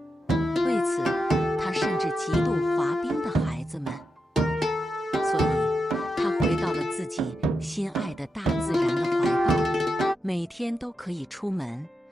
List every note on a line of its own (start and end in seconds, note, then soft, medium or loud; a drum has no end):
0.00 1.04 D4 soft
0.29 0.56 E4 medium
0.29 0.62 E4 medium
0.29 darbuka dum medium
0.29 frame drum loud
0.54 1.34 F4 medium
0.54 1.90 F4 medium
0.54 darbuka ka soft
0.67 darbuka ka soft
1.05 1.81 G4 medium
1.05 darbuka tek medium
1.05 frame drum medium
1.30 1.75 A4 loud
1.30 1.55 A4 medium
1.30 darbuka dum medium
1.30 frame drum medium
1.56 1.83 A4 medium
1.70 darbuka ka soft
1.76 2.93 A4 medium
1.82 2.05 G4 medium
1.82 3.07 G4 medium
1.82 darbuka tek medium
1.82 frame drum medium
1.96 darbuka ka soft
2.06 2.33 G4 medium
2.32 3.11 F4 medium
2.32 3.68 F4 medium
2.32 frame drum medium
2.32 darbuka dum medium
2.59 darbuka ka soft
2.72 darbuka ka soft
3.09 3.33 A4 medium
3.09 frame drum medium
3.35 frame drum medium
3.35 darbuka dum loud
3.75 darbuka ka soft
3.86 darbuka tek medium
3.86 frame drum medium
4.00 darbuka ka soft
4.36 4.68 A#4 loud
4.36 4.54 A#4 medium
4.36 frame drum loud
4.36 darbuka dum medium
4.55 4.62 A#4 medium
4.62 5.39 A4 loud
4.62 5.16 A4 medium
4.62 darbuka ka soft
4.77 darbuka ka soft
5.13 6.39 G4 medium
5.13 5.40 G4 medium
5.13 darbuka tek medium
5.13 frame drum medium
5.39 6.43 A4 medium
5.39 5.46 A4 medium
5.39 frame drum loud
5.39 darbuka dum medium
5.47 5.54 A#4 medium
5.55 5.92 A4 medium
5.78 darbuka ka soft
5.91 6.36 G4 medium
5.91 darbuka tek medium
5.91 frame drum medium
6.03 darbuka ka soft
6.17 7.52 F4 medium
6.35 6.42 A#4 medium
6.40 6.51 A4 medium
6.40 darbuka dum medium
6.40 frame drum medium
6.44 6.91 A4 medium
6.51 6.58 A4 medium
6.51 darbuka ka soft
6.58 6.66 A4 medium
6.67 6.74 A4 medium
6.74 6.80 A4 medium
6.80 7.98 A4 medium
6.80 darbuka ka soft
6.92 darbuka ka soft
7.19 frame drum medium
7.43 darbuka dum medium
7.43 frame drum medium
7.83 darbuka ka soft
7.95 darbuka tek medium
7.95 frame drum medium
8.08 darbuka ka soft
8.21 darbuka ka soft
8.46 8.65 E4 medium
8.46 8.80 E4 medium
8.46 darbuka dum medium
8.46 frame drum loud
8.66 8.72 G4 medium
8.72 9.52 F4 medium
8.72 8.81 F4 medium
8.72 darbuka ka soft
8.82 8.88 F4 medium
8.86 8.96 F4 medium
8.86 darbuka ka soft
8.97 9.04 F4 medium
9.04 9.11 F4 medium
9.12 10.16 F4 medium
9.23 10.00 G4 medium
9.23 darbuka tek medium
9.23 frame drum medium
9.48 10.01 A4 loud
9.48 9.57 A4 loud
9.48 frame drum loud
9.48 darbuka dum loud
9.58 9.65 A4 medium
9.65 9.74 A4 medium
9.74 9.80 A4 medium
9.80 9.86 A4 medium
9.87 10.16 A4 medium
9.87 darbuka ka soft
9.99 10.16 G4 medium
9.99 darbuka tek medium
9.99 frame drum medium